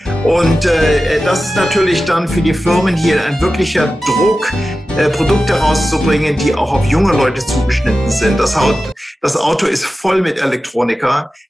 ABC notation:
X:1
M:3/4
L:1/16
Q:"Swing" 1/4=161
K:Gmix
V:1 name="Violin"
z4 d2 f4 e2 | g2 ^g6 z4 | z4 e2 g4 f2 | z4 ^f2 b4 a2 |
z4 d2 f2 g4- | g8 z4 | z6 _B2 =B2 d2 | c2 e2 d2 _e2 =e2 c2 |]
V:2 name="Steel-string acoustic guitar"
[D,F,B,DG]2 z2 [D,F,B,DG] z3 [D,F,B,DG] z3 | [E,^B,D^G]2 z2 [E,B,DG] z3 [E,B,DG] z3 | [E,G,CEA]2 z2 [E,G,CEA] z3 [E,G,CEA] z3 | [D,A,C^FA]2 z2 [D,A,CFA] z3 [D,A,CFA] z3 |
[D,F,B,DG]2 z2 [D,F,B,DG] z3 [D,F,B,DG] z3 | [E,G,CEA]2 z2 [E,G,CEA] z3 [D,A,C^FA] z3 | [D,F,B,DG]2 z2 [D,F,B,DG] z3 [D,F,B,DG] z3 | [C,G,_B,EG]2 z2 [C,G,B,EG] z3 [C,G,B,EG] z3 |]
V:3 name="Steel-string acoustic guitar"
[D,F,B,DG]2 z2 [D,F,B,DG] z3 [D,F,B,DG] z3 | [E,^B,D^Gd]2 z2 [E,B,DGd] z3 [E,B,DGd] z3 | [E,G,CEA]2 z2 [E,G,CEA] z3 [E,G,CEA] z3 | [D,A,C^FA]2 z2 [D,A,CFA] z3 [D,A,CFA] z3 |
[D,F,B,DG]2 z2 [D,F,B,DG] z3 [D,F,B,DG] z3 | [E,G,CEA]2 z2 [E,G,CEA] z3 [D,A,C^FA] z3 | [D,F,B,DG]2 z2 [D,F,B,DG] z3 [D,F,B,DG] z3 | [C,G,_B,EG]2 z2 [C,G,B,EG] z3 [C,G,B,EG] z3 |]
V:4 name="Upright bass" clef=bass
G,,,4 G,,,4 F,,,4 | E,,,12 | A,,,12 | D,,12 |
G,,,4 C,,4 B,,,4 | A,,,8 D,,4 | G,,,4 A,,,4 B,,,4 | C,,4 _B,,,4 A,,,4 |]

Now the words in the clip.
Und äh, das ist natürlich dann für die Firmen hier ein wirklicher Druck, äh, Produkte rauszubringen, die auch auf junge Leute zugeschnitten sind. Das, Haut, das Auto ist voll mit Elektronika.